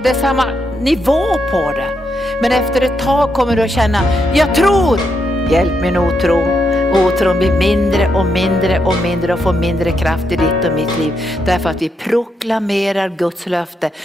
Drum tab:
CC |----------------|x---------------|----------------|
SD |----------------|----r-------r---|----r-------r---|
T1 |------------o---|----------------|----------------|
T2 |--------------o-|----------------|----------------|
FT |---------------o|o--o--o-o-----o-|o--o--o-o-----o-|
BD |----------------|o-----o---------|------o-o-o-----|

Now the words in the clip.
Det är samma nivå på det. Men efter ett tag kommer du att känna, jag tror, hjälp min otro. Otron blir mindre och mindre och mindre och får mindre kraft i ditt och mitt liv. Därför att vi proklamerar Guds löfte.